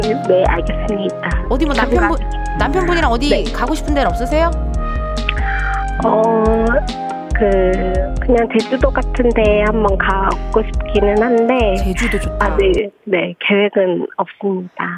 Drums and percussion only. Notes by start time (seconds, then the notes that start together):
0.02 snare, closed hi-hat
0.24 cross-stick, closed hi-hat
0.46 kick, closed hi-hat
0.67 closed hi-hat
0.89 closed hi-hat
1.09 closed hi-hat
1.31 kick, closed hi-hat
1.74 snare, closed hi-hat
1.95 kick, closed hi-hat
2.17 closed hi-hat
2.31 closed hi-hat
2.46 closed hi-hat
2.60 kick, closed hi-hat
2.81 closed hi-hat
3.02 kick, closed hi-hat
3.24 closed hi-hat
3.45 snare, closed hi-hat
3.67 cross-stick, closed hi-hat
3.88 kick, closed hi-hat
4.10 kick, closed hi-hat
4.31 closed hi-hat
4.52 closed hi-hat
4.74 closed hi-hat
4.96 kick
5.17 snare, closed hi-hat
5.38 kick, closed hi-hat
5.59 closed hi-hat
5.74 closed hi-hat
5.88 closed hi-hat
6.02 closed hi-hat
6.24 closed hi-hat
6.45 kick, closed hi-hat
6.67 closed hi-hat
6.88 snare, closed hi-hat
7.09 cross-stick, closed hi-hat
7.31 kick, closed hi-hat
7.52 closed hi-hat
7.73 closed hi-hat
7.95 kick, closed hi-hat
8.16 kick, closed hi-hat
8.38 closed hi-hat
8.59 snare, closed hi-hat
8.81 kick, closed hi-hat
9.02 closed hi-hat
9.17 closed hi-hat
9.31 closed hi-hat
9.45 kick, closed hi-hat
9.67 closed hi-hat
9.88 kick, closed hi-hat
10.10 closed hi-hat
10.31 finger snap, closed hi-hat
10.52 closed hi-hat
10.74 kick, closed hi-hat
10.95 kick, closed hi-hat
11.17 closed hi-hat
11.38 closed hi-hat
11.60 closed hi-hat
11.81 kick
12.02 finger snap, closed hi-hat
12.24 kick, closed hi-hat
12.45 closed hi-hat
12.60 closed hi-hat
12.74 closed hi-hat